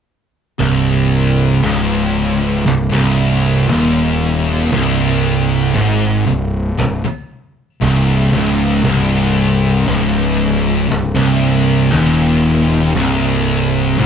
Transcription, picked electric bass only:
0.60 C1
1.64 C#1
2.66 C1
2.92 C1
3.70 D#1
4.73 C1
5.76 G#1
6.27 C1
6.78 C1
7.04 muted picked electric bass stroke
7.81 C1
8.34 C#1
8.84 C1
9.88 C#1
10.91 C1
11.16 C1
11.94 D#1
12.96 C1
14.00 G#1

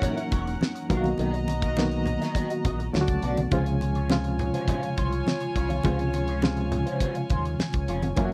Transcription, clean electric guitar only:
0.02 E4 A#4 C#5
0.17 muted clean electric guitar stroke
0.31 E4 A#4 C#5
0.46 muted clean electric guitar stroke
0.61 muted clean electric guitar stroke
0.75 muted clean electric guitar stroke
0.90 F#4 A#4 F5
1.04 muted clean electric guitar stroke
1.19 F#4 A#4 D#5
1.34 muted clean electric guitar stroke
1.48 muted clean electric guitar stroke
1.63 F#4 A#4 F5
1.77 muted clean electric guitar stroke
1.92 muted clean electric guitar stroke
2.21 F#4 A#4 D#5
2.35 F#4 A#4 D#5
2.50 muted clean electric guitar stroke
2.65 F#4 A#4 D#5
2.79 muted clean electric guitar stroke
2.94 muted clean electric guitar stroke
3.09 muted clean electric guitar stroke
3.23 D4 F#4 D5
3.37 muted clean electric guitar stroke
3.52 C#4 F4 C5
3.66 muted clean electric guitar stroke
3.81 muted clean electric guitar stroke
3.96 C#4 F4 C#5
4.10 muted clean electric guitar stroke
4.25 muted clean electric guitar stroke
4.54 C#4 F4 C5
4.69 C#4 F4 C5
4.83 muted clean electric guitar stroke
4.97 C#4 F4 C5
5.12 muted clean electric guitar stroke
5.26 muted clean electric guitar stroke
5.41 muted clean electric guitar stroke
5.56 C#4 F4 C#5
5.70 muted clean electric guitar stroke
5.85 C#4 F4 C5
6.00 muted clean electric guitar stroke
6.14 muted clean electric guitar stroke
6.29 C#4 F4 C#5
6.43 muted clean electric guitar stroke
6.57 muted clean electric guitar stroke
6.86 C#4 F4 C5
7.01 C#4 F4 C5
7.16 muted clean electric guitar stroke
7.30 C#4 F4 C5
7.45 muted clean electric guitar stroke
7.60 muted clean electric guitar stroke
7.74 muted clean electric guitar stroke
7.88 C#4 F4 C#5
8.03 muted clean electric guitar stroke
8.18 C#4 E4 A#4

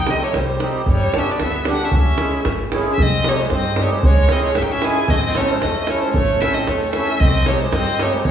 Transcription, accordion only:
0.05 G3 C4 D#4 G4
0.59 G3 C4 D#4 G4
1.13 G3 B3 D4 G4
1.65 G3 B3 D4 G4
2.18 G#3 C#4 E4 G#4
2.70 G#3 C#4 E4 G#4
3.23 G3 C4 D#4 G4
3.75 G3 C4 D#4 G4
4.27 G#3 C#4 E4 G#4
4.81 G#3 C#4 E4 G#4
5.34 A3 C#4 E4 A4
5.87 A3 C#4 E4 A4
6.40 A3 C#4 E4 A4
6.94 A3 C#4 E4 A4
7.46 G3 C4 D#4 G4
7.99 G3 C4 D#4 G4

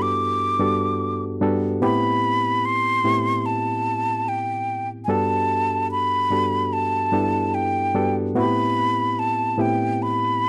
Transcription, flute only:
0.02 D6
1.84 B5
2.65 C6
3.46 A5
4.28 G5
5.04 G#5
5.11 A5
5.91 B5
6.73 A5
7.54 G5
8.37 B5
9.19 A5
9.61 G5
10.02 B5

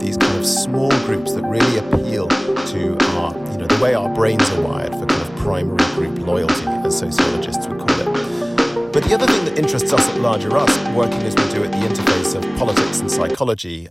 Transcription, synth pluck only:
0.22 G4
0.39 G4
0.56 G5
0.74 G4
1.09 G4
1.26 G4
1.44 G5
1.61 G4
1.96 G4
2.13 G4
2.31 G5
2.48 G4
2.83 G4
3.01 G4
3.18 G5
3.35 G4
3.70 G#4
3.88 G4
4.05 G5
4.23 G4
4.58 G#4
4.75 G4
4.92 G5
5.10 G4
5.45 G#4
5.62 G4
5.80 G5
5.97 G4
6.32 G#4
6.49 G4
6.67 G5
6.84 G4
7.19 G#4
7.37 G4
7.54 G5
7.72 G4
8.06 G#4
8.24 G4
8.41 D5
8.59 A#4
8.76 A#4
8.94 G4
9.11 G5
9.28 G4
9.63 G4
9.81 G4
9.98 G5
10.16 G4
10.51 G4
10.68 G4
10.85 G5
11.03 G4
11.38 G4
11.55 G4
11.73 G5
11.90 G4
12.25 G4
12.43 G4
12.60 G5
12.77 G4
13.12 G4
13.30 G4

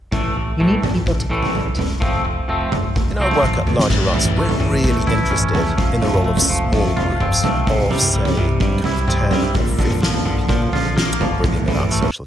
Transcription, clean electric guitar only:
0.12 A2 E3 A3
0.36 A2 E3
0.59 A2 E3 A3
0.83 A2 E3
1.07 A2 E3
1.30 A2 E3 A3
1.53 A2 E3
1.77 A2 E3
2.00 F3 A3 C4
2.25 F3 A3
2.48 F3 A3 C4
2.72 F3 A3
2.96 F3 A3
3.20 F3 A3 C4
3.43 F3 A3
3.67 F3 A3
3.90 A2
4.14 E3
4.38 A3
4.61 E3
4.84 A3
5.07 E4
5.30 C#4
5.54 A3
5.78 F3
6.02 A3
6.26 A3
6.49 F3
6.73 A3
6.97 F4
7.21 C4
7.44 A3
7.67 C3
7.91 G3
8.13 G3
8.38 C3
8.62 G3
8.85 E4
9.08 C4
9.32 G3
9.55 A#2
9.80 D3
10.02 F3
10.26 D3
10.49 F3
10.73 F4
10.96 A#3
11.21 F3
11.44 A2
11.68 E3
11.91 A3

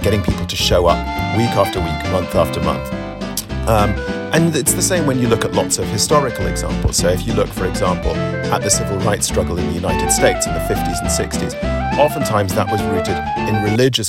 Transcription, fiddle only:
0.01 D5
0.88 F5
1.05 F5
1.35 G5
1.63 G5
1.74 F5
2.05 D5
2.22 C5

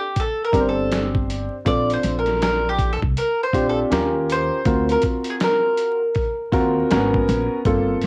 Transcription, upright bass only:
0.53 G1
1.66 A#1
2.04 A#1
3.02 C2
3.53 A#1
3.91 D#2
4.66 D2
6.52 D#2
6.91 G#1
7.29 A#1
7.65 G1

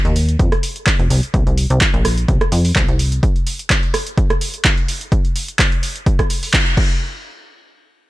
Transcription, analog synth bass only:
0.05 D#2
0.39 F2
0.99 F1
1.10 C2
1.34 C2
1.47 C2
1.70 C2
1.94 A#1
2.28 C2
2.52 F2
2.76 C2
2.88 C2

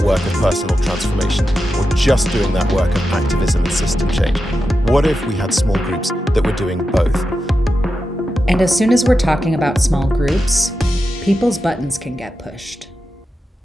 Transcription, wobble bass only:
0.00 F2
1.04 G#1
1.91 F1
2.08 F1
2.61 G#1
2.78 F2
3.31 D#1
10.28 F1
10.81 F1

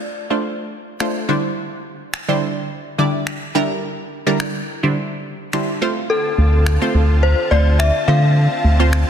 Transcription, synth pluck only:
0.30 A3 D4 F4 C5
1.00 A3 D4 F4 C5
1.29 D3 G3 D4 E4 C5
2.28 D3 G3 D4 E4 C5
2.98 D3 G3 D4 E4 D5
3.55 D3 G3 D4 E4 A#4
4.26 D3 G3 D4 E4 A#4
4.83 D3 G3 D4 E4 C5
5.53 D3 G3 D4 E4 C5
5.82 A3 C4 F4 C5
6.81 A3 C4 F4 C5
7.51 A3 C4 F4 C5
8.08 A3 C4 F4 C5
8.80 A3 C4 F4 C5

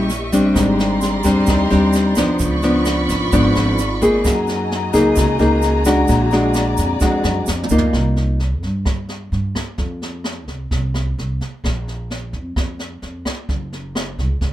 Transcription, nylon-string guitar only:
Already playing: A#2
0.32 G3 C4 D4
0.55 G#2
1.24 G3 C4 D4
1.47 D#3
1.70 G3 C4 D4
2.17 F3 B3 D4
2.39 C#3
2.63 F3 B3 D4
3.32 G#2 F3 B3 D4
4.01 A#3 D#4 G#4
4.24 F#3
4.93 A#3 D#4 G#4
5.15 C#3
5.39 A#3 D#4 G#4
5.85 G#3 D4 F#4
6.09 A#2
6.32 G#3 D4 F#4
7.01 F2 G#3 D4 F#4
7.71 A#3 D#4 F4

